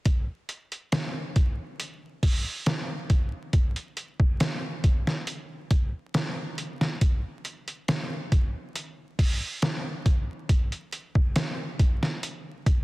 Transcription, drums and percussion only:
0.05 kick, closed hi-hat
0.49 closed hi-hat
0.72 closed hi-hat
0.92 snare, closed hi-hat
1.36 kick, closed hi-hat
1.80 closed hi-hat
2.23 kick, open hi-hat
2.66 snare, closed hi-hat
3.10 kick, closed hi-hat
3.53 kick, closed hi-hat
3.76 closed hi-hat
3.97 closed hi-hat
4.20 kick
4.40 snare, closed hi-hat
4.84 kick, closed hi-hat
5.07 snare
5.27 closed hi-hat
5.71 kick, closed hi-hat
6.14 snare, closed hi-hat
6.58 closed hi-hat
6.81 snare
7.01 kick, closed hi-hat
7.45 closed hi-hat
7.68 closed hi-hat
7.88 snare, closed hi-hat
8.32 kick, closed hi-hat
8.75 closed hi-hat
9.19 kick, open hi-hat
9.62 snare, closed hi-hat
10.06 kick, closed hi-hat
10.49 kick, closed hi-hat
10.72 closed hi-hat
10.93 closed hi-hat
11.15 kick
11.36 snare, closed hi-hat
11.79 kick, closed hi-hat
12.03 snare
12.23 closed hi-hat
12.66 kick, closed hi-hat

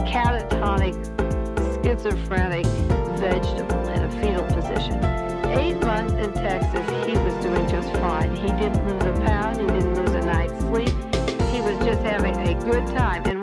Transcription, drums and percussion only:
0.13 shaker
0.25 kick, shaker
0.39 shaker
0.51 cross-stick, shaker
0.66 shaker
0.77 kick, shaker
0.92 shaker
1.04 shaker
1.19 cross-stick, shaker
1.31 kick, shaker
1.45 shaker
1.57 cross-stick, shaker
1.72 shaker
1.84 kick, shaker
1.99 shaker
2.10 shaker
2.25 shaker
2.37 kick, high tom, shaker
2.52 mid tom, shaker
2.64 mid tom, open hi-hat, shaker
2.78 floor tom, shaker
2.90 kick, low conga, shaker
3.05 shaker
3.17 high bongo, low bongo, shaker
3.31 cross-stick, shaker
3.43 kick, high bongo, shaker
3.58 low bongo, shaker
3.69 cross-stick, low bongo, shaker
3.84 high bongo, shaker
3.96 kick, low conga, shaker
4.11 shaker
4.23 shaker
4.37 low bongo, shaker
4.49 kick, high bongo, shaker
4.64 shaker
4.76 cross-stick, low conga, shaker
4.91 shaker
5.03 kick, low conga, shaker
5.17 shaker
5.29 high bongo, low bongo, shaker
5.44 cross-stick, shaker
5.55 kick, high bongo, shaker
5.70 low bongo, shaker
5.81 cross-stick, low bongo, shaker
5.97 high bongo, shaker
6.09 kick, low conga, shaker
6.23 shaker
6.35 shaker
6.49 low bongo, shaker
6.61 kick, high bongo, shaker
6.76 cross-stick, shaker
6.88 cross-stick, low conga, shaker
7.03 cross-stick, shaker
7.15 kick, low conga, shaker
7.30 shaker
7.41 high bongo, low bongo, shaker
7.56 cross-stick, shaker
7.68 kick, high bongo, shaker
7.82 low bongo, shaker
7.94 cross-stick, low bongo, shaker
8.09 high bongo, shaker
8.21 kick, low conga, shaker
8.36 shaker
8.48 shaker
8.62 low bongo, shaker
8.74 kick, high bongo, shaker
8.89 shaker
9.01 cross-stick, low conga, shaker
9.15 shaker
9.27 kick, low conga, shaker
9.42 shaker
9.54 high bongo, low bongo, shaker
9.68 cross-stick, shaker
9.80 kick, high bongo, shaker
9.95 low bongo, shaker
10.06 cross-stick, low bongo, shaker
10.22 high bongo, shaker
10.33 kick, low conga, shaker
10.48 shaker
10.60 shaker
10.74 low bongo, shaker
10.86 kick, snare, high bongo, shaker
11.01 shaker
11.13 snare, open hi-hat, low conga, shaker
11.28 snare, shaker
11.40 kick, crash, low conga
11.54 shaker
11.66 high bongo, low bongo, shaker
11.81 cross-stick, shaker
11.93 kick, high bongo, shaker
12.07 low bongo, shaker
12.19 cross-stick, low bongo, shaker
12.34 high bongo, shaker
12.46 kick, low conga, shaker
12.60 shaker
12.72 shaker
12.87 low bongo, shaker
12.98 kick, high bongo, shaker
13.13 shaker
13.25 cross-stick, low conga, shaker

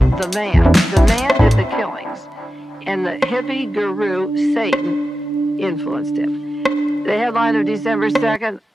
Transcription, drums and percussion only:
0.22 closed hi-hat
0.33 closed hi-hat
0.54 kick
0.75 snare, closed hi-hat
0.97 kick, closed hi-hat
1.08 snare, closed hi-hat
1.18 closed hi-hat
1.30 cross-stick
1.39 kick
1.51 closed hi-hat
3.22 cross-stick
4.73 cross-stick
6.65 cross-stick
8.15 cross-stick

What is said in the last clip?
the man. The man did the killings, and the hippie guru Satan influenced him. The headline of December 2nd